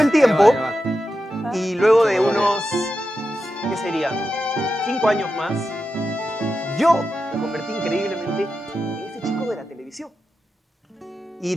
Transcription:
0.00 0.81 E4 medium
0.00 0.81 E5 loud
0.37 0.54 A2 medium
0.37 0.54 E3 medium
0.37 0.55 A3 medium
0.37 0.54 C#4 medium
0.37 0.55 E4 medium
0.84 0.93 A2 medium
0.84 0.93 E3 medium
0.84 0.93 A3 medium
0.84 0.93 C#4 medium
0.84 0.93 E4 loud
0.84 1.06 E4 medium
0.84 1.06 E5 loud
1.07 1.29 G4 medium
1.07 1.29 G5 medium
1.30 1.48 A2 medium
1.30 1.48 E3 medium
1.30 1.48 A3 medium
1.30 1.48 C#4 medium
1.30 1.48 E4 medium
1.30 1.41 A4 medium
1.30 1.41 A5 medium
1.53 1.64 E4 medium
1.53 1.64 E5 medium
1.77 1.87 D3 medium
1.77 1.87 A3 medium
1.77 1.87 C4 medium
1.77 1.89 F4 medium
1.77 1.87 F4 medium
1.77 1.89 F5 medium
1.77 3.52 A5 loud
2.01 2.23 C5 medium
2.01 2.23 C6 loud
2.24 2.41 D3 medium
2.24 2.41 A3 medium
2.24 2.41 C4 medium
2.24 2.42 F4 medium
2.24 2.47 G4 medium
2.24 2.46 G5 medium
2.50 2.60 A4 medium
2.50 2.60 A5 medium
2.71 2.80 D3 medium
2.71 2.80 A3 loud
2.71 2.80 C4 loud
2.71 2.81 F4 loud
2.71 2.93 C5 medium
2.71 2.93 C6 loud
2.96 3.16 A4 medium
2.96 3.15 A5 medium
3.16 3.33 D3 medium
3.16 3.34 A3 medium
3.16 3.34 C4 medium
3.16 3.34 F4 medium
3.16 3.39 A4 medium
3.16 3.41 A5 medium
3.42 3.63 F4 medium
3.42 3.63 F5 medium
3.56 3.65 A5 medium
3.62 3.72 G2 medium
3.62 3.72 D3 medium
3.62 3.72 F3 loud
3.62 3.72 A#3 loud
3.62 3.72 D4 loud
3.62 3.72 G4 loud
3.62 3.85 A#4 medium
3.62 5.49 G5 loud
3.62 3.85 A#5 loud
3.88 4.09 A4 medium
3.88 4.08 A5 loud
4.10 4.26 G2 medium
4.10 4.26 D3 medium
4.10 4.27 F3 medium
4.10 4.27 A#3 medium
4.10 4.27 D4 medium
4.10 4.27 G4 medium
4.10 4.21 G4 medium
4.10 4.21 G5 medium
4.32 4.54 C5 medium
4.32 4.53 C6 medium
4.56 4.64 G2 loud
4.56 4.65 D3 loud
4.56 4.65 F3 loud
4.56 4.65 A#3 medium
4.56 4.65 D4 loud
4.56 4.65 G4 loud
4.56 4.77 A#4 medium
4.56 4.79 A#5 loud
4.78 5.00 A4 medium
4.78 5.00 A5 medium
5.01 5.18 G2 medium
5.01 5.19 D3 medium
5.01 5.19 F3 medium
5.01 5.19 A#3 medium
5.01 5.19 D4 medium
5.01 5.12 G4 medium
5.01 5.19 G4 medium
5.01 5.12 G5 medium
5.24 5.47 F4 medium
5.24 5.46 F5 medium
5.48 5.57 A2 loud
5.48 5.57 E3 loud
5.48 5.57 G3 medium
5.48 5.57 C#4 loud
5.48 5.57 E4 loud
5.48 5.70 G4 medium
5.48 7.33 E5 loud
5.48 5.69 G5 loud
5.70 5.81 F4 medium
5.70 5.80 F5 medium
5.94 6.10 A2 medium
5.94 6.11 E3 medium
5.94 6.11 G3 medium
5.94 6.11 C#4 medium
5.94 6.11 E4 medium
5.94 6.16 E4 medium
5.94 6.18 E5 medium
6.18 6.40 A4 medium
6.18 6.39 A5 medium
6.39 6.49 A2 medium
6.39 6.49 E3 medium
6.39 6.49 G3 loud
6.39 6.49 C#4 loud
6.39 6.62 C#4 medium
6.39 6.49 E4 loud
6.39 6.64 C#5 medium
6.65 6.86 F4 medium
6.65 6.86 F5 medium
6.87 7.04 A2 medium
6.87 7.04 E3 medium
6.87 7.04 G3 medium
6.87 7.04 C#4 medium
6.87 7.09 E4 medium
6.87 7.04 E4 medium
6.87 7.11 E5 medium
7.12 7.33 C#4 medium
7.12 7.35 C#5 medium
7.32 7.42 D3 medium
7.32 7.42 F3 medium
7.32 7.42 A3 loud
7.32 7.42 D4 loud
7.32 7.42 E4 loud
7.32 8.26 F5 loud
7.36 8.72 D4 medium
7.36 8.72 D5 medium
7.80 7.97 D3 medium
7.80 7.97 F3 medium
7.80 7.97 A3 medium
7.80 7.97 D4 medium
7.80 7.97 E4 medium
8.26 8.36 D3 medium
8.26 8.36 F3 loud
8.26 8.36 A3 medium
8.26 8.36 D4 loud
8.26 8.37 E4 loud
8.26 8.49 G5 loud
8.50 8.73 F5 medium
8.72 8.92 A2 medium
8.72 8.92 E3 medium
8.72 8.92 G3 medium
8.72 8.92 C#4 medium
8.72 8.92 E4 medium
8.72 9.21 G5 medium
9.21 9.41 D3 medium
9.21 9.41 F3 medium
9.21 9.41 A3 loud
9.21 9.42 D4 loud
9.21 9.42 E4 medium
9.21 9.44 F5 medium
9.21 9.45 F5 medium

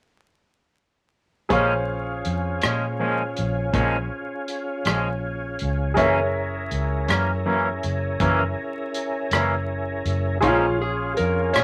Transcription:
1.49 2.21 A#1 medium
1.49 1.72 A#2 medium
1.49 1.73 F3 medium
1.49 1.73 G#3 medium
1.49 5.93 C#4 medium
1.49 1.73 C#4 medium
1.49 5.93 F4 medium
1.49 5.92 G#4 soft
1.49 5.93 G#4 medium
1.49 5.92 C5 soft
1.49 5.93 C#5 soft
1.49 5.93 F5 medium
1.49 kick medium
1.49 closed hi-hat medium
2.25 2.59 F2 medium
2.25 closed hi-hat medium
2.62 3.33 A#2 medium
2.62 2.85 F3 soft
2.62 2.85 G#3 soft
2.62 2.85 C#4 soft
2.62 cross-stick medium
2.62 closed hi-hat medium
3.00 3.21 A#2 soft
3.00 3.22 F3 soft
3.00 3.22 G#3 medium
3.00 3.22 C#4 medium
3.37 3.71 A#1 medium
3.37 closed hi-hat medium
3.73 4.08 A#1 medium
3.73 3.95 A#2 medium
3.73 3.96 F3 medium
3.73 3.96 G#3 medium
3.73 3.96 C#4 medium
3.73 kick medium
3.73 closed hi-hat medium
4.48 closed hi-hat medium
4.85 5.55 A#1 medium
4.85 5.08 F3 soft
4.85 5.08 G#3 soft
4.85 5.08 C#4 medium
4.85 cross-stick medium
4.85 closed hi-hat medium
5.59 5.95 C#2 medium
5.59 closed hi-hat soft
5.94 6.67 F#1 medium
5.94 6.19 F#2 medium
5.94 6.19 E3 medium
5.94 6.19 A#3 medium
5.94 10.38 C#4 medium
5.94 6.19 C#4 medium
5.94 10.38 E4 medium
5.94 10.37 G#4 medium
5.94 10.38 G#4 medium
5.94 10.38 A#4 soft
5.94 10.38 A#4 medium
5.94 10.38 C#5 soft
5.94 10.39 E5 medium
5.94 kick medium
5.94 closed hi-hat medium
6.71 7.05 C#2 medium
6.71 closed hi-hat soft
7.08 7.79 F#2 medium
7.08 7.31 E3 soft
7.08 7.31 A#3 soft
7.08 7.30 C#4 soft
7.08 cross-stick medium
7.08 closed hi-hat medium
7.46 7.68 F#2 soft
7.46 7.68 E3 soft
7.46 7.68 A#3 medium
7.46 7.68 C#4 medium
7.83 8.17 F#1 medium
7.83 closed hi-hat soft
8.20 8.54 F#1 medium
8.20 8.42 F#2 medium
8.20 8.42 E3 medium
8.20 8.43 A#3 medium
8.20 8.43 C#4 medium
8.20 kick medium
8.20 closed hi-hat medium
8.94 closed hi-hat medium
9.31 10.01 F#1 medium
9.31 9.55 E3 soft
9.31 9.54 A#3 soft
9.31 9.54 C#4 soft
9.31 cross-stick medium
9.31 closed hi-hat medium
10.05 10.39 F#1 medium
10.05 closed hi-hat soft
10.41 11.13 A#1 medium
10.41 10.65 A#2 medium
10.41 10.65 F3 medium
10.41 10.65 G#3 medium
10.41 11.63 C#4 medium
10.41 10.65 C#4 medium
10.41 10.79 F4 medium
10.41 11.63 F4 medium
10.41 11.63 G#4 medium
10.41 11.63 C#5 soft
10.41 11.63 F5 medium
10.41 11.63 C6 soft
10.41 kick medium
10.41 closed hi-hat medium
10.82 11.17 G#4 medium
11.17 11.52 F2 medium
11.17 11.53 A#4 medium
11.17 closed hi-hat soft
11.53 11.63 A#2 medium
11.53 11.63 F3 soft
11.53 11.63 G#3 soft
11.53 11.63 C#4 soft
11.53 11.63 C#5 medium
11.53 cross-stick loud
11.53 closed hi-hat medium

